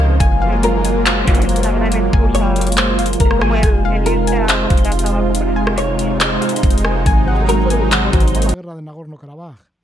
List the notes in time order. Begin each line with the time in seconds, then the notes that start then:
Already playing: C#2 C3 C#3 F3 D#4 C5 D#5
0.00 F5
0.20 F#1 F#3 G#3 A#3 F4 G#5, kick, closed hi-hat
0.42 F5
0.63 F4 A#4, closed hi-hat
0.85 G#5, closed hi-hat
1.06 C5 F5, clap, closed hi-hat
1.27 F#1 F4, kick, closed hi-hat
1.35 closed hi-hat
1.42 closed hi-hat
1.49 closed hi-hat
1.56 closed hi-hat
1.63 closed hi-hat
1.92 closed hi-hat
2.13 F#1 G#5, kick
2.35 C#5, closed hi-hat
2.56 closed hi-hat
2.61 closed hi-hat
2.67 closed hi-hat
2.72 closed hi-hat
2.77 C5, clap, closed hi-hat
2.99 F5, closed hi-hat
3.06 closed hi-hat
3.13 closed hi-hat
3.20 F#1 A#4, kick, closed hi-hat
3.31 cross-stick
3.41 G#1 G#4 G#5, cross-stick
3.63 F1 C3 D#4 G#5, kick, closed hi-hat
3.85 F5
4.06 F4 A#4, closed hi-hat
4.27 G#5, closed hi-hat
4.49 C5 F5, clap, closed hi-hat
4.70 F1 F4, kick, closed hi-hat
4.77 closed hi-hat
4.85 closed hi-hat
4.92 closed hi-hat
4.99 closed hi-hat
5.06 closed hi-hat
5.35 closed hi-hat
5.56 G#5
5.67 cross-stick
5.78 C#5, closed hi-hat
5.99 closed hi-hat
6.20 C5, clap, closed hi-hat
6.41 F5, closed hi-hat
6.49 closed hi-hat
6.56 closed hi-hat
6.63 F1, kick, closed hi-hat
6.70 closed hi-hat
6.78 closed hi-hat
6.85 G#5, cross-stick
7.06 G#1 F#3 G#5, kick, closed hi-hat
7.28 F#5
7.49 F#4 A#4, closed hi-hat
7.70 G#5, closed hi-hat
7.92 C5 F#5, clap, closed hi-hat
8.13 G#1 F#4, kick, closed hi-hat
8.20 closed hi-hat
8.28 closed hi-hat
8.35 closed hi-hat
8.42 closed hi-hat
8.49 closed hi-hat